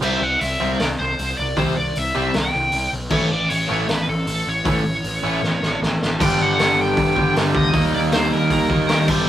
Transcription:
0.01 C2 C3 G3 C4 E4 E5, crash
0.21 C2 F#5
0.41 C2 E5, open hi-hat
0.61 C2 C3 G3 C4 E4
0.79 C2 D5, snare, open hi-hat
0.99 C2 C5
1.19 C2, open hi-hat
1.38 C2 D5
1.57 C2 C3 G3 C4 E4 C5, kick, open hi-hat
1.76 C2 D5
1.95 C2 E5, open hi-hat
2.15 C2 C3 G3 C4 E4
2.34 C2 G5, snare, open hi-hat
2.55 C2
2.72 C2, open hi-hat
2.93 B1
3.10 A1 A2 E3 A3 C#4 E4 C#5, kick, crash
3.32 A1 D5
3.50 A1 C#5, open hi-hat
3.68 A1 A2 E3 A3 C#4 E4
3.89 A1 B4, snare, open hi-hat
4.08 A1 A4
4.27 A1, open hi-hat
4.47 A1 C#5
4.64 A1 A2 E3 A3 C#4 E4, kick, open hi-hat
4.85 A1
5.04 A1, open hi-hat
5.23 A1 A2 E3 A3 C#4 E4
5.43 A1, snare
5.62 A1, snare
5.82 A1, snare
6.02 A1, snare
6.19 G1 G2 D3 G3 B3 D4 G5, kick, crash
6.40 G1 F#5
6.59 G1, snare, open hi-hat
6.81 G5
6.97 G1, kick, open hi-hat
7.15 G1 G2 D3 G3, kick
7.33 G1 G2 D3 G3, snare, open hi-hat
7.55 D2 D#5, kick
7.73 D#2 D#3 G3 A#3 D#4, kick, open hi-hat
7.94 D#2 D5
8.12 D#2 C5, snare, open hi-hat
8.33 D#2 A#4
8.50 D#2 A#4, kick, open hi-hat
8.69 D#2 D#3 A#3 D#4, kick
8.89 D#2 D#3 A#3 D#4, snare, open hi-hat
9.08 G1 G2 D3 G3 B3 D4, kick, crash

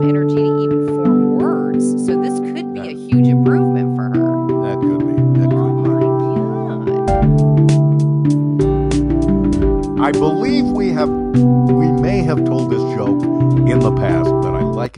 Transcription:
Already playing: D3
0.03 D4
0.37 A4
0.71 D4
0.88 A4
1.05 G3 B3
1.40 G4
1.74 B3
2.08 G4
3.12 C3 B3
3.46 G4
4.14 E4
4.49 G4
4.82 D4
5.00 E4
5.18 C3
5.35 E4
5.51 G4
5.85 E4
6.01 G4
6.36 A3
6.87 G4
7.22 D3 A3
7.57 E4
8.25 D4
8.59 G4
8.94 D4
9.10 E4
9.28 G3
9.44 D4
9.62 G4
9.97 D4
10.15 G4
10.49 B3
11.00 G4
11.34 C3 B3
11.69 G4
12.37 E4
12.72 G4
13.07 D4
13.23 E4
13.40 C3
13.57 E4
13.75 G4
14.09 E4
14.26 G4
14.61 A3

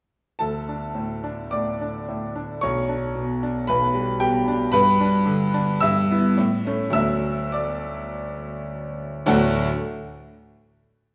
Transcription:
0.39 D2 A4 A5
0.69 D4
0.95 A2
1.24 D4
1.51 A2 D5 D6
1.81 D4
2.08 A2
2.36 D4
2.61 B1 C#5 C#6
2.89 D4
3.16 B2
3.43 D4
3.67 B1 B4 B5
3.94 G3
4.20 B2 G4 G5
4.48 D4
4.72 G2 B4 B5
5.00 D4
5.26 D3
5.54 D4
5.81 G2 E5 E6
6.11 B3 E4
6.38 A2
6.67 A3 C#4
6.90 D2 F#3 A3 D4 E6
6.95 E5
7.52 D5 D6
9.26 D2 A2 F#3 A3 D4 F#4

